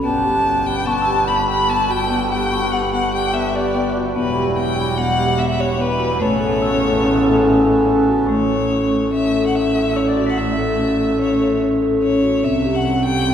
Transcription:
Already playing: glockenspiel B5
0.03 double bass G1, harmonium D3 B3 G4, marimba B3, violin A5
0.24 marimba G4
0.45 marimba B3
0.66 marimba G4, violin G5
0.85 marimba B3, violin A5, glockenspiel C#6
1.02 glockenspiel E6
1.06 marimba G4
1.27 marimba B3, violin B5
1.48 marimba G4, violin B5
1.69 marimba B3, violin A5
1.89 marimba F#4, violin G5
2.10 marimba B3, glockenspiel A5
2.31 marimba G4, violin G5
2.51 marimba B3, glockenspiel C#6
2.72 marimba G4, violin F#5
2.93 marimba B3, violin F#5
3.13 marimba G4, violin G5
3.34 marimba B3, violin E5
3.55 marimba G4, violin D5
3.75 marimba B3
3.96 marimba F#4
4.15 double bass E1, harmonium E3 F#3 G3, marimba B3, violin B4
4.36 marimba G4
4.57 marimba B3, violin G5
4.77 marimba G4
4.97 marimba B3, violin F#5
5.18 marimba G4
5.38 marimba B3, violin E5
5.49 violin E5
5.58 marimba G4, violin C#5
5.78 marimba B3, violin B4
5.99 marimba F#4
6.20 double bass A1, harmonium C#3 B3 A4, marimba A3, violin C#5
6.40 marimba A4
6.61 marimba C#4, glockenspiel E6
6.82 marimba A4
7.03 marimba C#4
7.23 marimba A4
7.44 marimba C#4
7.65 marimba A4
7.86 marimba C#4
8.08 marimba F#4
8.27 double bass A1, marimba A3, violin C#5, glockenspiel C#6
8.50 marimba A4
8.70 marimba C#4
8.92 marimba A4
9.13 marimba C#4, violin E5
9.34 marimba A4
9.47 violin F#5
9.54 marimba C#4, violin E5
9.75 marimba A4
9.93 marimba C#4, violin C#5, glockenspiel E6
10.07 violin D5, glockenspiel A6
10.16 marimba F#4
10.26 violin F#5, glockenspiel B6
10.37 marimba A3, violin E5
10.57 marimba A4
10.78 marimba C#4
10.99 marimba A4
11.20 marimba C#4, violin C#5
11.40 marimba A4
11.61 marimba C#4
11.82 marimba A4
12.02 marimba C#4, violin C#5
12.23 marimba F#4
12.43 double bass C2, marimba C4, violin E5
12.64 marimba G4
12.74 violin F#5
12.85 marimba C4
13.05 marimba G4, violin G5
13.26 marimba C4

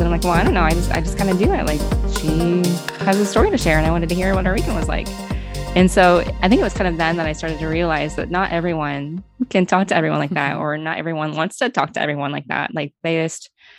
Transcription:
Already playing: ambient pad D#3 C4 F4 A#4
0.10 synth pluck G3 G4
0.22 open hi-hat, ride, shaker
0.35 detuned saw bass G1, synth pluck G3 G4, low conga, shaker
0.46 synth pluck A#3 A#4, kick, cross-stick, shaker
0.59 synth pluck G3 G4
0.71 detuned saw bass G1, synth pluck D3 D4, open hi-hat, ride, low conga, shaker
0.83 shaker
0.95 synth pluck A#4 A#5, finger snap, kick, shaker
1.07 detuned saw bass F1, synth pluck G3 G4
1.19 synth pluck G3 G4, open hi-hat, ride, low conga, shaker
1.31 synth pluck G3 G4, cross-stick, shaker
1.43 detuned saw bass G1, synth pluck G3 G4, kick, shaker
1.67 synth pluck D3 D4, open hi-hat, ride, shaker
1.80 detuned saw bass G1, synth pluck G3 G4, shaker
1.92 synth pluck A#3 A#4, kick, shaker
2.04 synth pluck G3 G4
2.16 cross-stick, open hi-hat, ride, shaker
2.28 detuned saw bass G1, synth pluck G3 G4, low conga, shaker
2.40 synth pluck A#3 A#4, shaker
2.52 synth pluck G3 G4
2.64 synth pluck D3 D4, open hi-hat, ride, shaker
2.76 shaker
2.88 synth pluck A#4 A#5, finger snap, shaker
3.01 synth pluck G3 G4, cross-stick, low conga
3.13 synth pluck G3 G4, open hi-hat, ride, shaker
3.25 synth pluck G3 G4, shaker
3.37 detuned saw bass G1, synth pluck G3, string section G4, kick, impact, shaker
3.54 string section C5
3.61 synth pluck D3, open hi-hat, shaker
3.73 detuned saw bass G1, synth pluck G3, shaker
3.85 synth pluck A#3, kick, shaker
3.95 synth pluck G3, string section F5
4.09 open hi-hat, shaker
4.22 detuned saw bass G1, synth pluck G3, shaker
4.34 synth pluck A#3, kick, shaker
4.43 synth pluck G3, string section A#5, low conga
4.58 detuned saw bass G1, synth pluck D3, open hi-hat, shaker
4.70 shaker
4.82 synth pluck A#4, kick, shaker
4.94 detuned saw bass F1, synth pluck G3
5.06 synth pluck G3, open hi-hat, shaker
5.18 synth pluck G3, shaker
5.30 detuned saw bass G1, synth pluck G3, kick, shaker
5.55 synth pluck D3, open hi-hat, shaker
5.67 detuned saw bass G1, synth pluck G3, shaker
5.79 synth pluck A#3, kick, shaker
5.91 synth pluck G3
6.03 open hi-hat, shaker
6.15 detuned saw bass G1, synth pluck G3, shaker
6.27 synth pluck A#3, kick, shaker
6.39 synth pluck G3
6.51 detuned saw bass G1, synth pluck D3, open hi-hat, shaker
6.64 shaker
6.75 synth pluck A#4, kick, shaker
6.88 detuned saw bass F1, synth pluck G3, low conga
7.00 synth pluck G3, open hi-hat, shaker
7.12 synth pluck G3, low conga, shaker
7.24 detuned saw bass G1, synth pluck G3, kick, shaker
7.48 synth pluck D3, open hi-hat, shaker
7.60 detuned saw bass G1, synth pluck G3, shaker
7.72 synth pluck A#3, kick, shaker
7.84 synth pluck G3
7.96 open hi-hat, shaker
8.09 detuned saw bass G1, synth pluck G3, shaker
8.21 synth pluck A#3, kick, shaker
8.33 synth pluck G3, low conga
8.45 detuned saw bass G1, synth pluck D3, open hi-hat, shaker
8.57 shaker
8.69 synth pluck A#4, kick, shaker
8.81 detuned saw bass F1, synth pluck G3
8.93 synth pluck G3, open hi-hat, shaker
9.05 synth pluck G3, shaker
9.17 detuned saw bass G1, synth pluck G3, kick, shaker
9.42 synth pluck D3, open hi-hat, shaker
9.54 detuned saw bass G1, synth pluck G3, shaker
9.66 synth pluck A#3, kick, shaker
9.78 synth pluck G3
9.90 open hi-hat, shaker
10.02 detuned saw bass G1, synth pluck G3, shaker
10.14 synth pluck A#3, kick, shaker
10.27 synth pluck G3
10.38 detuned saw bass G1, synth pluck D3, open hi-hat, shaker
10.51 shaker
10.63 synth pluck A#4, kick
10.75 detuned saw bass F1, synth pluck G3, low conga
10.87 synth pluck G3, open hi-hat, shaker
10.99 synth pluck G3, low conga, shaker

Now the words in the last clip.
And I'm like, Well, I don't know. I just I just kind of do it. Like she has a story to share, and I wanted to hear what her weekend was like. And so I think it was kind of then that I started to realize that not everyone can talk to everyone like that, or not everyone wants to talk to everyone like that. Like they just,